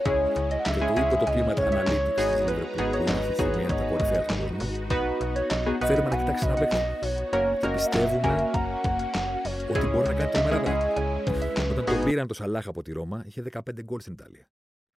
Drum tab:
HH |x-xxx-xxx-xxx-ox|x-xxx-xxx-xxx-ox|x-xxx-xxx-xxx-ox|x-xxx-xxx-xxx-ox|
CP |----x-------x---|----x-------x---|----x-------x---|----x-------x---|
SD |----o-------o---|----o-------o---|----o-------o---|----o-------o---|
BD |o---------o-----|------o-o-o-----|o---------o-----|------o-o-o-----|

HH |x-xxx-xxx-xxx-ox|
CP |----x-------x---|
SD |----o-------o---|
BD |o---------o-----|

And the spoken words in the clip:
Και το είπε το τμήμα Analytics της Liverpool, που είναι αυτή τη στιγμή ένα από τα κορυφαία στον κόσμο. Θέλουμε να κοιτάξει ένα παίκτη. Και πιστεύουμε ότι μπορεί να κάνει τρομερά πράγματα. Όταν τον πήραν το Σαλάχ από τη Ρώμα, είχε 15 γκολ στην Ιταλία.